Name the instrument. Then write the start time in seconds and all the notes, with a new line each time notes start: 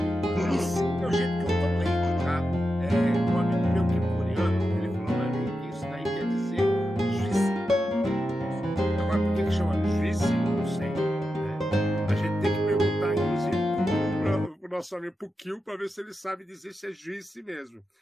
nylon-string guitar
Already playing: F2 F3
0.00 G#3 D#4 F4
0.23 G#4
0.35 F3
0.73 C3 G4
0.98 G#3
1.09 F3 G#4
1.46 F2 F3 A3 D#4 A4
1.84 F3 F4
2.07 D#4
2.19 C3 F4
2.53 F3
2.90 A#2 F3 G#3 C#4 G#4
3.14 G#4
3.27 F3 G#3
3.52 C#4
3.64 F2
3.89 G#3
4.02 F3
4.36 F#2 F#3 A3 E4 A4
4.60 G#4
4.70 G#2
4.94 A2
5.07 B2 D#3 A3 C#4 F#4
5.33 G#4
5.45 D#3 A3
5.72 C#4
5.82 C#3
6.05 G#4
6.20 F3 A#3
6.57 G#2 G4
6.96 A#2 G#4
7.19 G#2
7.31 G3 C#4 F4 A#4
7.56 F4
7.68 A3 C#5
7.91 A#3
8.04 C3 G3 C4 E4 A#4
8.29 A#4
8.40 C#3
8.63 E3
8.76 F2 G#3 D#4 G4 C5
8.98 C5
9.12 G#3 D#4
9.36 G4
9.46 F2
9.73 D#4
9.84 G#3
10.20 A#2 F3 G#3 C#4 G#4
10.46 G#4
10.57 C3
10.82 C#3
10.95 D#3 D#4 G4 C5
11.22 C5
11.35 D#4 G4
11.60 C5
11.71 G#2 D#3 C4 D#4 C5
11.98 D#4
12.08 G#2 A#4
12.44 G#2 G#4
12.71 C4
12.80 G#2 G#4
13.17 D#3 A#3 C#4 F4
13.43 C#4
13.52 F3 F4
13.78 F#3
13.87 G#2 D#3 A4
13.91 C4 D#4
14.12 D#4
14.26 G#2